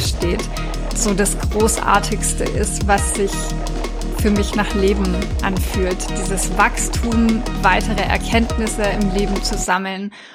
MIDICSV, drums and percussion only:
0, 0, Header, 1, 2, 480
1, 0, Start_track
1, 0, Key_signature, -6, "minor"
1, 0, Tempo, 344828
1, 68, Time_signature, 4, 2, 24, 8
1, 13451, End_track
2, 0, Start_track
2, 0, Title_t, "Drums"
2, 68, Note_on_c, 9, 36, 124
2, 68, Note_on_c, 9, 42, 83
2, 69, Note_on_c, 9, 51, 83
2, 189, Note_on_c, 9, 38, 39
2, 207, Note_off_c, 9, 36, 0
2, 207, Note_off_c, 9, 42, 0
2, 208, Note_off_c, 9, 51, 0
2, 307, Note_on_c, 9, 42, 95
2, 308, Note_on_c, 9, 36, 106
2, 309, Note_on_c, 9, 51, 67
2, 329, Note_off_c, 9, 38, 0
2, 429, Note_off_c, 9, 51, 0
2, 429, Note_on_c, 9, 51, 42
2, 447, Note_off_c, 9, 36, 0
2, 447, Note_off_c, 9, 42, 0
2, 547, Note_on_c, 9, 38, 115
2, 547, Note_on_c, 9, 42, 80
2, 549, Note_off_c, 9, 38, 0
2, 549, Note_off_c, 9, 51, 0
2, 549, Note_on_c, 9, 38, 110
2, 549, Note_on_c, 9, 51, 89
2, 687, Note_off_c, 9, 42, 0
2, 688, Note_off_c, 9, 38, 0
2, 688, Note_off_c, 9, 51, 0
2, 788, Note_on_c, 9, 51, 66
2, 789, Note_on_c, 9, 42, 94
2, 927, Note_off_c, 9, 51, 0
2, 928, Note_off_c, 9, 42, 0
2, 1028, Note_on_c, 9, 42, 84
2, 1028, Note_on_c, 9, 51, 87
2, 1167, Note_off_c, 9, 51, 0
2, 1168, Note_off_c, 9, 42, 0
2, 1268, Note_on_c, 9, 42, 91
2, 1269, Note_on_c, 9, 38, 37
2, 1269, Note_on_c, 9, 51, 69
2, 1388, Note_off_c, 9, 38, 0
2, 1388, Note_on_c, 9, 38, 41
2, 1407, Note_off_c, 9, 42, 0
2, 1408, Note_off_c, 9, 51, 0
2, 1508, Note_off_c, 9, 38, 0
2, 1508, Note_on_c, 9, 38, 113
2, 1508, Note_on_c, 9, 42, 85
2, 1508, Note_on_c, 9, 51, 86
2, 1647, Note_off_c, 9, 42, 0
2, 1648, Note_off_c, 9, 38, 0
2, 1648, Note_off_c, 9, 51, 0
2, 1748, Note_on_c, 9, 42, 87
2, 1749, Note_on_c, 9, 38, 37
2, 1749, Note_on_c, 9, 51, 70
2, 1887, Note_off_c, 9, 42, 0
2, 1888, Note_off_c, 9, 38, 0
2, 1888, Note_off_c, 9, 51, 0
2, 1988, Note_on_c, 9, 36, 125
2, 1988, Note_on_c, 9, 42, 79
2, 1989, Note_on_c, 9, 51, 86
2, 2108, Note_on_c, 9, 38, 37
2, 2127, Note_off_c, 9, 36, 0
2, 2127, Note_off_c, 9, 42, 0
2, 2128, Note_off_c, 9, 51, 0
2, 2228, Note_on_c, 9, 36, 113
2, 2228, Note_on_c, 9, 42, 88
2, 2229, Note_off_c, 9, 38, 0
2, 2229, Note_on_c, 9, 38, 43
2, 2229, Note_on_c, 9, 51, 69
2, 2367, Note_off_c, 9, 36, 0
2, 2367, Note_off_c, 9, 42, 0
2, 2368, Note_off_c, 9, 38, 0
2, 2368, Note_off_c, 9, 51, 0
2, 2468, Note_on_c, 9, 38, 117
2, 2468, Note_on_c, 9, 42, 78
2, 2468, Note_on_c, 9, 51, 87
2, 2607, Note_off_c, 9, 42, 0
2, 2608, Note_off_c, 9, 38, 0
2, 2608, Note_off_c, 9, 51, 0
2, 2708, Note_on_c, 9, 42, 89
2, 2709, Note_on_c, 9, 38, 45
2, 2709, Note_on_c, 9, 51, 67
2, 2829, Note_off_c, 9, 38, 0
2, 2829, Note_on_c, 9, 38, 60
2, 2847, Note_off_c, 9, 42, 0
2, 2848, Note_off_c, 9, 51, 0
2, 2948, Note_on_c, 9, 42, 82
2, 2949, Note_on_c, 9, 51, 87
2, 2968, Note_off_c, 9, 38, 0
2, 3068, Note_off_c, 9, 51, 0
2, 3068, Note_on_c, 9, 51, 43
2, 3087, Note_off_c, 9, 42, 0
2, 3187, Note_on_c, 9, 42, 92
2, 3188, Note_on_c, 9, 46, 82
2, 3207, Note_off_c, 9, 51, 0
2, 3327, Note_off_c, 9, 42, 0
2, 3327, Note_off_c, 9, 46, 0
2, 3428, Note_on_c, 9, 38, 111
2, 3428, Note_on_c, 9, 42, 82
2, 3428, Note_on_c, 9, 51, 86
2, 3548, Note_off_c, 9, 38, 0
2, 3548, Note_on_c, 9, 36, 118
2, 3548, Note_on_c, 9, 38, 41
2, 3567, Note_off_c, 9, 42, 0
2, 3568, Note_off_c, 9, 51, 0
2, 3667, Note_on_c, 9, 42, 88
2, 3668, Note_on_c, 9, 51, 70
2, 3687, Note_off_c, 9, 36, 0
2, 3688, Note_off_c, 9, 38, 0
2, 3806, Note_off_c, 9, 42, 0
2, 3808, Note_off_c, 9, 51, 0
2, 3908, Note_on_c, 9, 36, 123
2, 3908, Note_on_c, 9, 42, 78
2, 3908, Note_on_c, 9, 51, 88
2, 4029, Note_on_c, 9, 38, 39
2, 4047, Note_off_c, 9, 36, 0
2, 4047, Note_off_c, 9, 42, 0
2, 4048, Note_off_c, 9, 51, 0
2, 4147, Note_on_c, 9, 42, 87
2, 4148, Note_on_c, 9, 36, 113
2, 4149, Note_on_c, 9, 51, 67
2, 4168, Note_off_c, 9, 38, 0
2, 4268, Note_off_c, 9, 51, 0
2, 4268, Note_on_c, 9, 51, 43
2, 4287, Note_off_c, 9, 36, 0
2, 4287, Note_off_c, 9, 42, 0
2, 4388, Note_off_c, 9, 51, 0
2, 4388, Note_on_c, 9, 38, 117
2, 4388, Note_on_c, 9, 42, 75
2, 4388, Note_on_c, 9, 51, 88
2, 4527, Note_off_c, 9, 38, 0
2, 4527, Note_off_c, 9, 42, 0
2, 4527, Note_off_c, 9, 51, 0
2, 4627, Note_on_c, 9, 42, 85
2, 4628, Note_on_c, 9, 51, 67
2, 4766, Note_off_c, 9, 42, 0
2, 4767, Note_off_c, 9, 51, 0
2, 4867, Note_on_c, 9, 42, 77
2, 4868, Note_on_c, 9, 51, 89
2, 5006, Note_off_c, 9, 42, 0
2, 5008, Note_off_c, 9, 51, 0
2, 5107, Note_on_c, 9, 42, 86
2, 5110, Note_on_c, 9, 38, 38
2, 5110, Note_on_c, 9, 51, 70
2, 5229, Note_off_c, 9, 38, 0
2, 5229, Note_on_c, 9, 38, 42
2, 5246, Note_off_c, 9, 42, 0
2, 5249, Note_off_c, 9, 51, 0
2, 5348, Note_off_c, 9, 38, 0
2, 5348, Note_on_c, 9, 38, 125
2, 5348, Note_on_c, 9, 42, 78
2, 5349, Note_off_c, 9, 38, 0
2, 5349, Note_on_c, 9, 38, 111
2, 5349, Note_on_c, 9, 51, 89
2, 5487, Note_off_c, 9, 42, 0
2, 5489, Note_off_c, 9, 38, 0
2, 5489, Note_off_c, 9, 51, 0
2, 5588, Note_on_c, 9, 42, 86
2, 5590, Note_on_c, 9, 38, 38
2, 5590, Note_on_c, 9, 51, 71
2, 5727, Note_off_c, 9, 42, 0
2, 5729, Note_off_c, 9, 38, 0
2, 5729, Note_off_c, 9, 51, 0
2, 5828, Note_on_c, 9, 36, 126
2, 5828, Note_on_c, 9, 42, 74
2, 5830, Note_on_c, 9, 51, 87
2, 5948, Note_on_c, 9, 38, 36
2, 5967, Note_off_c, 9, 36, 0
2, 5967, Note_off_c, 9, 42, 0
2, 5969, Note_off_c, 9, 51, 0
2, 6068, Note_on_c, 9, 36, 116
2, 6068, Note_on_c, 9, 42, 82
2, 6069, Note_off_c, 9, 38, 0
2, 6069, Note_on_c, 9, 38, 44
2, 6069, Note_on_c, 9, 51, 67
2, 6207, Note_off_c, 9, 36, 0
2, 6208, Note_off_c, 9, 38, 0
2, 6208, Note_off_c, 9, 42, 0
2, 6208, Note_off_c, 9, 51, 0
2, 6308, Note_on_c, 9, 38, 120
2, 6308, Note_on_c, 9, 42, 73
2, 6309, Note_off_c, 9, 38, 0
2, 6309, Note_on_c, 9, 38, 119
2, 6309, Note_on_c, 9, 51, 87
2, 6447, Note_off_c, 9, 42, 0
2, 6448, Note_off_c, 9, 38, 0
2, 6448, Note_off_c, 9, 51, 0
2, 6548, Note_on_c, 9, 42, 86
2, 6549, Note_on_c, 9, 38, 45
2, 6549, Note_on_c, 9, 51, 68
2, 6668, Note_off_c, 9, 38, 0
2, 6668, Note_on_c, 9, 38, 57
2, 6687, Note_off_c, 9, 42, 0
2, 6688, Note_off_c, 9, 51, 0
2, 6788, Note_on_c, 9, 42, 76
2, 6788, Note_on_c, 9, 51, 87
2, 6807, Note_off_c, 9, 38, 0
2, 6908, Note_off_c, 9, 51, 0
2, 6908, Note_on_c, 9, 51, 41
2, 6928, Note_off_c, 9, 42, 0
2, 7028, Note_on_c, 9, 42, 89
2, 7028, Note_on_c, 9, 46, 80
2, 7047, Note_off_c, 9, 51, 0
2, 7167, Note_off_c, 9, 42, 0
2, 7167, Note_off_c, 9, 46, 0
2, 7267, Note_on_c, 9, 38, 114
2, 7267, Note_on_c, 9, 51, 89
2, 7268, Note_off_c, 9, 38, 0
2, 7268, Note_on_c, 9, 38, 127
2, 7268, Note_on_c, 9, 42, 79
2, 7387, Note_off_c, 9, 38, 0
2, 7387, Note_on_c, 9, 38, 40
2, 7388, Note_on_c, 9, 36, 117
2, 7406, Note_off_c, 9, 51, 0
2, 7407, Note_off_c, 9, 42, 0
2, 7507, Note_on_c, 9, 42, 83
2, 7508, Note_on_c, 9, 51, 71
2, 7526, Note_off_c, 9, 38, 0
2, 7527, Note_off_c, 9, 36, 0
2, 7647, Note_off_c, 9, 42, 0
2, 7647, Note_off_c, 9, 51, 0
2, 7747, Note_on_c, 9, 36, 121
2, 7747, Note_on_c, 9, 51, 88
2, 7748, Note_on_c, 9, 42, 73
2, 7867, Note_on_c, 9, 38, 41
2, 7887, Note_off_c, 9, 36, 0
2, 7887, Note_off_c, 9, 42, 0
2, 7887, Note_off_c, 9, 51, 0
2, 7987, Note_on_c, 9, 36, 110
2, 7987, Note_on_c, 9, 42, 87
2, 7987, Note_on_c, 9, 51, 69
2, 8006, Note_off_c, 9, 38, 0
2, 8108, Note_off_c, 9, 51, 0
2, 8108, Note_on_c, 9, 51, 43
2, 8126, Note_off_c, 9, 36, 0
2, 8127, Note_off_c, 9, 42, 0
2, 8228, Note_off_c, 9, 51, 0
2, 8228, Note_on_c, 9, 38, 112
2, 8228, Note_on_c, 9, 42, 75
2, 8228, Note_on_c, 9, 51, 88
2, 8367, Note_off_c, 9, 38, 0
2, 8367, Note_off_c, 9, 42, 0
2, 8367, Note_off_c, 9, 51, 0
2, 8467, Note_on_c, 9, 42, 88
2, 8468, Note_on_c, 9, 51, 70
2, 8606, Note_off_c, 9, 42, 0
2, 8607, Note_off_c, 9, 51, 0
2, 8708, Note_on_c, 9, 42, 74
2, 8708, Note_on_c, 9, 51, 87
2, 8847, Note_off_c, 9, 42, 0
2, 8847, Note_off_c, 9, 51, 0
2, 8948, Note_on_c, 9, 38, 38
2, 8948, Note_on_c, 9, 42, 84
2, 8948, Note_on_c, 9, 51, 68
2, 9068, Note_off_c, 9, 38, 0
2, 9068, Note_on_c, 9, 38, 42
2, 9087, Note_off_c, 9, 42, 0
2, 9087, Note_off_c, 9, 51, 0
2, 9187, Note_off_c, 9, 38, 0
2, 9187, Note_on_c, 9, 38, 125
2, 9187, Note_on_c, 9, 42, 76
2, 9187, Note_on_c, 9, 51, 92
2, 9327, Note_off_c, 9, 38, 0
2, 9327, Note_off_c, 9, 42, 0
2, 9327, Note_off_c, 9, 51, 0
2, 9427, Note_on_c, 9, 42, 82
2, 9428, Note_on_c, 9, 38, 38
2, 9428, Note_on_c, 9, 51, 71
2, 9566, Note_off_c, 9, 42, 0
2, 9567, Note_off_c, 9, 38, 0
2, 9567, Note_off_c, 9, 51, 0
2, 9667, Note_on_c, 9, 36, 116
2, 9667, Note_on_c, 9, 42, 76
2, 9669, Note_on_c, 9, 51, 86
2, 9787, Note_on_c, 9, 38, 36
2, 9806, Note_off_c, 9, 36, 0
2, 9806, Note_off_c, 9, 42, 0
2, 9808, Note_off_c, 9, 51, 0
2, 9907, Note_on_c, 9, 36, 100
2, 9907, Note_on_c, 9, 42, 86
2, 9909, Note_off_c, 9, 38, 0
2, 9909, Note_on_c, 9, 38, 44
2, 9909, Note_on_c, 9, 51, 71
2, 10046, Note_off_c, 9, 36, 0
2, 10046, Note_off_c, 9, 42, 0
2, 10048, Note_off_c, 9, 38, 0
2, 10048, Note_off_c, 9, 51, 0
2, 10147, Note_on_c, 9, 38, 116
2, 10147, Note_on_c, 9, 42, 78
2, 10148, Note_off_c, 9, 38, 0
2, 10148, Note_on_c, 9, 38, 116
2, 10148, Note_on_c, 9, 51, 87
2, 10286, Note_off_c, 9, 42, 0
2, 10287, Note_off_c, 9, 38, 0
2, 10287, Note_off_c, 9, 51, 0
2, 10387, Note_on_c, 9, 42, 88
2, 10388, Note_on_c, 9, 38, 43
2, 10388, Note_on_c, 9, 51, 70
2, 10508, Note_off_c, 9, 38, 0
2, 10508, Note_on_c, 9, 38, 61
2, 10526, Note_off_c, 9, 42, 0
2, 10528, Note_off_c, 9, 51, 0
2, 10627, Note_on_c, 9, 51, 87
2, 10628, Note_on_c, 9, 42, 79
2, 10647, Note_off_c, 9, 38, 0
2, 10747, Note_off_c, 9, 51, 0
2, 10747, Note_on_c, 9, 51, 45
2, 10767, Note_off_c, 9, 42, 0
2, 10866, Note_on_c, 9, 46, 83
2, 10867, Note_on_c, 9, 42, 90
2, 10886, Note_off_c, 9, 51, 0
2, 11006, Note_off_c, 9, 46, 0
2, 11007, Note_off_c, 9, 42, 0
2, 11107, Note_on_c, 9, 38, 116
2, 11107, Note_on_c, 9, 51, 91
2, 11108, Note_off_c, 9, 38, 0
2, 11108, Note_on_c, 9, 38, 119
2, 11108, Note_on_c, 9, 42, 82
2, 11227, Note_on_c, 9, 36, 108
2, 11228, Note_off_c, 9, 38, 0
2, 11228, Note_on_c, 9, 38, 40
2, 11246, Note_off_c, 9, 51, 0
2, 11247, Note_off_c, 9, 42, 0
2, 11348, Note_on_c, 9, 42, 86
2, 11348, Note_on_c, 9, 51, 71
2, 11367, Note_off_c, 9, 36, 0
2, 11368, Note_off_c, 9, 38, 0
2, 11487, Note_off_c, 9, 42, 0
2, 11487, Note_off_c, 9, 51, 0
2, 11587, Note_on_c, 9, 36, 112
2, 11588, Note_on_c, 9, 42, 79
2, 11588, Note_on_c, 9, 51, 88
2, 11709, Note_on_c, 9, 38, 40
2, 11726, Note_off_c, 9, 36, 0
2, 11727, Note_off_c, 9, 42, 0
2, 11727, Note_off_c, 9, 51, 0
2, 11827, Note_on_c, 9, 36, 104
2, 11827, Note_on_c, 9, 42, 96
2, 11829, Note_on_c, 9, 51, 69
2, 11848, Note_off_c, 9, 38, 0
2, 11948, Note_off_c, 9, 51, 0
2, 11948, Note_on_c, 9, 51, 42
2, 11966, Note_off_c, 9, 36, 0
2, 11966, Note_off_c, 9, 42, 0
2, 12067, Note_on_c, 9, 38, 111
2, 12067, Note_on_c, 9, 42, 83
2, 12068, Note_off_c, 9, 38, 0
2, 12068, Note_off_c, 9, 51, 0
2, 12068, Note_on_c, 9, 38, 112
2, 12068, Note_on_c, 9, 51, 90
2, 12207, Note_off_c, 9, 38, 0
2, 12207, Note_off_c, 9, 42, 0
2, 12207, Note_off_c, 9, 51, 0
2, 12307, Note_on_c, 9, 42, 91
2, 12308, Note_on_c, 9, 51, 69
2, 12446, Note_off_c, 9, 42, 0
2, 12447, Note_off_c, 9, 51, 0
2, 12547, Note_on_c, 9, 42, 83
2, 12548, Note_on_c, 9, 51, 87
2, 12686, Note_off_c, 9, 42, 0
2, 12687, Note_off_c, 9, 51, 0
2, 12787, Note_on_c, 9, 42, 96
2, 12788, Note_on_c, 9, 38, 39
2, 12788, Note_on_c, 9, 51, 68
2, 12908, Note_off_c, 9, 38, 0
2, 12908, Note_on_c, 9, 38, 42
2, 12926, Note_off_c, 9, 42, 0
2, 12927, Note_off_c, 9, 51, 0
2, 13027, Note_off_c, 9, 38, 0
2, 13027, Note_on_c, 9, 38, 116
2, 13027, Note_on_c, 9, 42, 84
2, 13028, Note_off_c, 9, 38, 0
2, 13028, Note_on_c, 9, 38, 117
2, 13028, Note_on_c, 9, 51, 89
2, 13166, Note_off_c, 9, 42, 0
2, 13168, Note_off_c, 9, 38, 0
2, 13168, Note_off_c, 9, 51, 0
2, 13267, Note_on_c, 9, 42, 91
2, 13268, Note_on_c, 9, 38, 38
2, 13268, Note_on_c, 9, 51, 73
2, 13406, Note_off_c, 9, 42, 0
2, 13407, Note_off_c, 9, 38, 0
2, 13407, Note_off_c, 9, 51, 0
2, 13451, End_track
0, 0, End_of_file